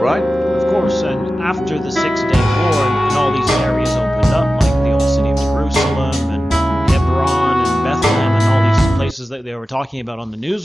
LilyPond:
<<
  \new Staff \with { instrumentName = "Tenor saxophone" } { \time 6/8 \key gis \phrygian \tempo 4. = 53 bis2 r8 e'8 | fis'4. dis'4. | cis'4. r4 e'8 | fis'4. e'4. | }
  \new Staff \with { instrumentName = "Grand piano" } { \clef bass \time 6/8 \key gis \phrygian <dis, dis fis>8 fis8 gis,8 fis8 <bis, fis''>8 <fis dis''>8 | gis16 gis16 gis16 gis16 gis16 gis16 dis'16 gis16 gis16 gis16 gis16 gis16 | cis16 gis16 cis16 gis16 cis16 gis16 cis16 gis16 cis16 gis16 cis16 gis16 | e16 b16 e16 b16 e16 b16 e16 b16 e16 b16 e16 b16 | }
  \new Staff \with { instrumentName = "Upright bass" } { \clef bass \time 6/8 \key gis \phrygian r2. | gis,,4. b,,4 b,,8 | cis,4. e,4 dis,8 | e,4. gis,4 fis,,8 | }
  \new DrumStaff \with { instrumentName = "Drums" } \drummode { \time 6/8 r4. r4. | <cymc bd>8 hh8 hh8 <hh ss>8 hh8 <hh bd>8 | <hh bd>8 hh8 hh8 <hh ss>8 hh8 hh8 | <hh bd>8 hh8 hh8 <hh ss>8 hh8 <hh bd>8 | }
>>